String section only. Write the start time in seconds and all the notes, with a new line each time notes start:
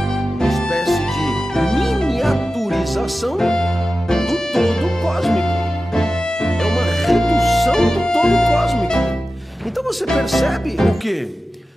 Already playing: B3 F4 G4
0.41 B3 F4 G4
0.86 B3 F4 G4
1.54 C4 E4 G4
2.24 C4 E4 G4
2.70 C4 E4 G4
3.39 C4 F4 A4
4.09 C4 F4 A4
4.56 C4 F4 A4
5.25 D4 F4 A4
5.95 D4 F4 A4
6.40 D4 F4 A4
7.09 D4 F4 A#4
7.77 D4 F4 A#4
8.24 D4 F4 A#4
8.93 C4 E4 G4
10.08 C4 E4 G4
10.31 C4 E4 G4
10.78 G#3 F4 G4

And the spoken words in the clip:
Uma espécie de miniaturização do todo cósmico. É uma redução do todo cósmico. Então você percebe o que?